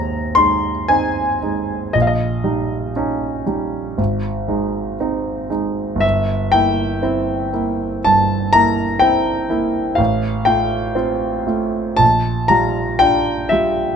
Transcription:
Already playing: D#2 G#3 C4 D#4 G#5 A#5
0.35 G#3 D#4 C6
0.88 C4 D#4 G#5
1.42 G#3 D#4
1.93 A#1 D#5
2.02 F5
2.07 D#5
2.44 G3 D#4
2.96 C#4 D#4
3.46 G3 D#4
3.98 G#1
4.48 G#3 D#4
5.00 C4 D#4
5.50 G#3 D#4
5.95 G1
6.00 E5
6.52 A#3 E4 G5
7.03 C4 E4
7.53 A#3 E4
8.04 G2 A5
8.53 A#3 E4 A#5
8.99 C4 E4 G5
9.50 A#3 E4
9.95 A1 F5
10.45 A3 F4 G5
10.95 C4 F4
11.47 A3 F4
11.97 A#1 A5
12.48 G3 F4 A#5
12.99 D4 F4 G5
13.49 G3 F4 E5

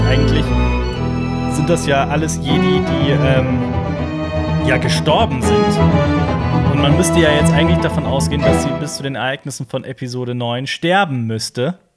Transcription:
Already playing: A1 A2 C4 A4 E5 F#6
0.20 G4
0.34 E6
0.45 B1 B2 B3 F#4 A4 B4 D#6
0.84 F#6
0.95 E1 E2 B3 E4 G4 B4 E6
2.48 E2 F#3 G3 B3 F#4 F#5
2.73 E2 G3
2.86 E2 E3 G3 B3 E4 E5
2.97 E2 D3 G3 D4 D5
3.11 E2 G3
3.23 E2 G3 B3
3.36 E2 C3 G3 C4 C5
3.48 E2 B2 G3 B3 B4
3.60 E2 G3 B3
3.73 E2 G3
3.85 E2 D3 G3 D4 D5
3.97 E2 D#3 A3 B3 D#4 D#5
4.22 E2 A3
4.34 E2 A3 B3
4.46 E2 A3
4.58 E2 A3
4.70 E2 A3 B3
4.82 E2 A3
4.94 E2 A3
5.06 E2 A3 B3
5.18 E2 A3
5.30 E2 A3
5.42 E2 G#3 B3 D4 G#4 G#5
5.66 E2 G#3 B3
5.77 E2 E3 B3 D4 E4 E5
5.88 E2 D3 G#3 D4 D5
6.03 E2 G#3 B3
6.15 E2 B3 D4
6.26 E2 C3 G#3 C4 C5
6.38 E2 B2 G#3 B3 B4
6.52 E2 B3 D4
6.64 E2 G#3
6.76 E2 D3 G#3 B3 D4 D5
6.88 E2 E3 A3 C4 E4 E5
7.14 E2 A3
7.26 E2 A3 C4
7.39 E2 A3
7.52 E2 A3
7.65 E2 A3 C4
7.78 E2 A3
7.90 E2 A3
8.04 E2 A3 C4
8.17 E2 A3
8.31 E2 A3
8.43 E2 E3 G3 B3 E4 E5

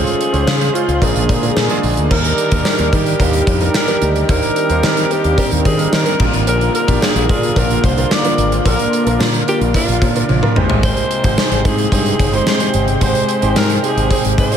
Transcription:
Already playing: C#3 G#3 C#4 F4 G#4 C5
0.07 closed hi-hat
0.21 closed hi-hat
0.32 C#2 G#3 C#4 F4 C5, closed hi-hat
0.47 C#3, snare, tambourine, cowbell
0.61 closed hi-hat
0.74 G#3 C#4 F4 C5, closed hi-hat
0.88 C#2, closed hi-hat
1.01 A#1 A#2 D3 G#3 A#3 D4 F4 G#4 A#4, kick, closed hi-hat, cowbell
1.15 A#1, closed hi-hat
1.29 A#2, kick, closed hi-hat, cowbell
1.42 G#3 D4 F4 A#4, closed hi-hat
1.56 A#2, snare, tambourine, cowbell
1.70 G#3 D4 F4 G#4, closed hi-hat
1.83 A#1, open hi-hat
1.97 D2, closed hi-hat
2.10 D#2 D#3 G3 A#3 D4 D#4 G4 A#4 D5, kick, crash, cowbell
2.24 closed hi-hat
2.38 closed hi-hat
2.51 D#2 G3 A#3 D4 D#4 A#4, kick, closed hi-hat
2.65 snare, tambourine, cowbell
2.79 D#2, closed hi-hat
2.92 D#3 G3 A#3 D4 D#4 G4 A#4, kick, closed hi-hat
3.06 closed hi-hat
3.19 D#2 G3 A#3 D4 D#4 G4 A#4, kick, closed hi-hat, cowbell
3.33 closed hi-hat
3.47 F2, kick, closed hi-hat, cowbell
3.60 G3 A#3 D4 D#4 A#4, closed hi-hat
3.74 A#4, snare, tambourine, cowbell
3.87 G3 A#3 D4 D#4 G4, closed hi-hat
4.02 D2, closed hi-hat
4.16 closed hi-hat
4.28 D#2 D#3 G3 A#3 C4 D4 D#4 A#4 C5, kick, closed hi-hat, cowbell
4.42 closed hi-hat
4.56 closed hi-hat
4.70 D#2 G3 A#3 D4 D#4 C5, closed hi-hat
4.83 D#3, snare, tambourine, cowbell
4.97 closed hi-hat
5.10 G3 A#3 D4 D#4 G4 A#4, closed hi-hat
5.24 D#2, closed hi-hat
5.37 G3 A#3 D4 D#4 G4 A#4, kick, closed hi-hat, cowbell
5.51 D#2, closed hi-hat
5.65 D#3 G#4, kick, closed hi-hat, cowbell
5.78 G3 A#3 D4 D#4 A#4, closed hi-hat
5.93 D#3 A#4, snare, tambourine, cowbell
6.05 G3 A#3 D4 D#4 A#4, closed hi-hat
6.19 A#1 A#2 D3 A#3 D4 F4 A#4, kick, crash
6.33 G#1, closed hi-hat
6.47 A#1 A#4, closed hi-hat, cowbell
6.61 closed hi-hat
6.75 A#4, closed hi-hat
6.87 A#1 D4 F4 G4, kick, closed hi-hat
7.01 G#4, snare, tambourine, cowbell
7.16 A#1, closed hi-hat
7.28 A#2 D4 F4 G#4 A#4, kick, closed hi-hat
7.43 closed hi-hat
7.56 A#1 D4 F4 A#4, kick, closed hi-hat, cowbell
7.70 closed hi-hat
7.84 C2 C5, kick, closed hi-hat, cowbell
7.97 D4 F4 A#4, closed hi-hat
8.11 D5, snare, tambourine, cowbell
8.24 D4 F4 A#4, closed hi-hat
8.38 G#1 A#2, closed hi-hat
8.52 closed hi-hat
8.65 A#1 D4 F4 A#4, kick, closed hi-hat, cowbell
8.79 closed hi-hat
8.93 closed hi-hat
9.06 A#1 D4 F4 A#4, closed hi-hat
9.19 A#2, snare, tambourine, cowbell
9.34 closed hi-hat
9.47 D4 F4 G4 A#4, closed hi-hat
9.61 A#1, closed hi-hat
9.74 D4 F4 A#4, kick, closed hi-hat, cowbell
9.88 A#1, closed hi-hat
10.02 A#2, kick, closed hi-hat, cowbell
10.15 D4 F4 A#4, closed hi-hat
10.29 A#1, high tom, cowbell
10.42 D4 F4 A#4, mid tom
10.56 G#1 G#2 C3 G#3 C4 D#4 G4 B4 G5, mid tom
10.64 C5
10.70 floor tom
10.83 C5, kick, closed hi-hat, cowbell
10.97 closed hi-hat
11.11 closed hi-hat
11.24 G#1 G#3 C4 D#4 G4 C5, kick, closed hi-hat
11.37 snare, tambourine, cowbell
11.51 G#1, closed hi-hat
11.65 G#2 G#3 C4 D#4 G4 G#4 C5, kick, closed hi-hat
11.78 closed hi-hat
11.92 G2 G#3 C4 D#4 G#4 C5 G5, kick, closed hi-hat, cowbell
12.06 closed hi-hat
12.19 G1, kick, closed hi-hat, cowbell
12.32 G#3 C4 D#4 G4 C5, closed hi-hat
12.47 C5, snare, tambourine, cowbell
12.60 G#3 C4 D#4 G4 C5, closed hi-hat
12.74 G1 G#2, closed hi-hat
12.88 closed hi-hat
13.01 G#1 G#3 C4 D#4 G4 C5, kick, closed hi-hat, cowbell
13.15 closed hi-hat
13.29 closed hi-hat
13.41 G#1 G#3 C4 D#4 G4 C5, closed hi-hat
13.56 G#2 A#4, snare, tambourine, cowbell
13.70 closed hi-hat
13.78 A#4
13.83 G#3 C4 D#4 G4 G#4 C5, closed hi-hat
13.97 G#1, closed hi-hat
14.10 G#3 C4 D#4 G4 G#4 C5, kick, closed hi-hat, cowbell
14.25 G#1, closed hi-hat
14.38 G#2 C5, kick, closed hi-hat, cowbell
14.51 G#3 C4 D#4 G4 C5, closed hi-hat

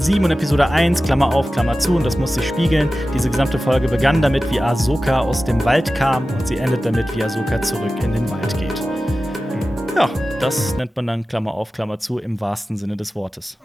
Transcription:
Already playing: D#2 C#3 G3 C#4 D#4 F4 G4 A#4 C5
0.13 cross-stick, shaker
0.23 G3 C#4 D#4 F4 C#5, shaker
0.39 shaker
0.51 D#2, kick, low conga, shaker
0.66 shaker
0.77 cross-stick, low bongo, shaker
0.92 G3 C#4 D#4 F4 G4, shaker
1.04 kick, high bongo, shaker
1.19 G3 C#4 D#4 F4 G4, shaker
1.31 cross-stick, high bongo, shaker
1.46 low bongo, shaker
1.57 A#1 G#3 C#4 D#4 F4 C5 C#5, kick, low conga, shaker
1.73 high bongo, shaker
1.84 A#4, cross-stick, low conga, shaker
2.00 G#3 C#4 D#4 F4 G#4, mid tom, low bongo, shaker
2.11 kick, high bongo, shaker
2.27 shaker
2.38 G#3 C#4 D#4 F4 A#4 C5, cross-stick, shaker
2.54 shaker
2.65 A#1, kick, low conga, shaker
2.80 cross-stick, shaker
2.92 cross-stick, low bongo, shaker
3.07 G#3 C#4 D#4 F4 G4 G#4, shaker
3.18 kick, high bongo, shaker
3.34 G#3 C#4 D#4 F4 C5, cross-stick, shaker
3.45 C#5, high bongo, shaker
3.61 low bongo, shaker
3.72 A#1 G#3 C#4 D#4 F4 C#5, kick, low conga, shaker
3.88 high bongo, shaker
3.99 low conga, shaker
4.14 G#3 C#4 D#4 F4 C#5, cross-stick, mid tom, low bongo, shaker
4.26 kick, high bongo, shaker
4.42 cross-stick, shaker
4.52 G#3 C#4 D#4 F4 G4 A#5, shaker
4.68 shaker
4.79 A#1 G#5, kick, low conga, shaker
4.95 shaker
5.06 G5, cross-stick, low bongo, shaker
5.21 G#3 C#4 D#4 F4 C5, shaker
5.33 F5, kick, high bongo, shaker
5.48 G#3 C#4 D#4 F4 C5, kick, shaker
5.60 D#5, cross-stick, high bongo, shaker
5.75 low bongo, shaker
5.86 C#3 G3 A#3 C#4 D#4 F4 A#4 C#5, kick, low conga, shaker
6.02 high bongo, shaker
6.08 C#5
6.13 A#4, cross-stick, low conga, shaker
6.28 G3 C#4 D#4 F4 A#4, mid tom, low bongo, shaker
6.40 kick, high bongo, shaker
6.56 shaker
6.66 G3 C#4 D#4 F4 G4 A#4, cross-stick, shaker
6.82 shaker
6.94 G4, kick, low conga, shaker
7.09 cross-stick, shaker
7.20 G4, cross-stick, low bongo, shaker
7.35 G3 C#4 D#4 F4 G4, shaker
7.47 kick, high bongo, shaker
7.62 G3 C#4 D#4 F4 G4, cross-stick, shaker
7.74 F4, high bongo, shaker
7.89 low bongo, shaker
8.00 G3 C#4 D#4 F4 C5, kick, low conga, shaker
8.16 high bongo, shaker
8.27 low conga, shaker
8.43 G3 C#4 D#4 F4 A#4, cross-stick, mid tom, low bongo, shaker
8.54 kick, high bongo, shaker
8.70 cross-stick, shaker
8.80 G3 C#4 D#4 F4 B4, shaker
8.88 C5
8.96 shaker
9.08 kick, low conga, shaker
9.24 shaker
9.35 cross-stick, low bongo, shaker
9.50 G3 C#4 D#4 F4 C#5, shaker
9.61 kick, high bongo, shaker
9.76 G3 C#4 D#4 F4 A#4, shaker
9.88 cross-stick, high bongo, shaker
10.04 low bongo, shaker
10.14 A#2 G#3 C#4 D#4 F4 C5 C#5, kick, low conga, shaker
10.31 high bongo, shaker
10.42 A#4, cross-stick, low conga, shaker
10.57 A#2 G#3 C#4 D#4 F4 C5, mid tom, low bongo, shaker
10.69 kick, high bongo, shaker

